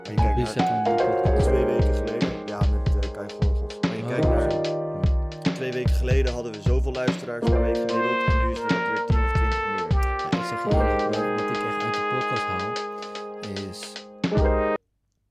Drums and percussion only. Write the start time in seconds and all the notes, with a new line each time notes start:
0.05 closed hi-hat
0.18 kick, closed hi-hat
0.46 closed hi-hat
0.59 snare, closed hi-hat
0.85 closed hi-hat
0.98 closed hi-hat
1.25 kick, closed hi-hat
1.40 kick, closed hi-hat
1.79 kick, closed hi-hat
2.07 closed hi-hat
2.21 snare, closed hi-hat
2.48 closed hi-hat
2.61 kick, closed hi-hat
2.86 kick, closed hi-hat
3.03 closed hi-hat
3.29 closed hi-hat
3.42 kick, closed hi-hat
3.70 closed hi-hat
3.83 snare, closed hi-hat
4.23 kick, closed hi-hat
4.51 closed hi-hat
4.65 closed hi-hat
5.04 kick, closed hi-hat
5.32 closed hi-hat
5.45 snare, closed hi-hat
5.72 closed hi-hat
5.86 kick, closed hi-hat
6.11 kick, closed hi-hat
6.27 closed hi-hat
6.54 closed hi-hat
6.66 kick, closed hi-hat
6.95 closed hi-hat
7.08 snare, closed hi-hat
7.47 kick, closed hi-hat
7.75 closed hi-hat
7.89 closed hi-hat
8.28 kick, closed hi-hat
8.56 closed hi-hat
8.69 snare, closed hi-hat
8.96 closed hi-hat
9.10 kick, closed hi-hat
9.35 kick, closed hi-hat
9.52 closed hi-hat
9.78 closed hi-hat
9.91 kick, closed hi-hat
10.19 closed hi-hat
10.32 snare, closed hi-hat
10.71 kick, closed hi-hat
10.99 closed hi-hat
11.13 closed hi-hat
11.38 closed hi-hat
11.55 closed hi-hat
11.80 closed hi-hat
11.94 closed hi-hat
12.21 closed hi-hat
12.36 closed hi-hat
12.59 closed hi-hat
12.76 closed hi-hat
13.02 closed hi-hat
13.15 closed hi-hat
13.43 closed hi-hat
13.56 closed hi-hat
13.83 closed hi-hat
13.96 closed hi-hat
14.24 snare, closed hi-hat
14.37 kick, closed hi-hat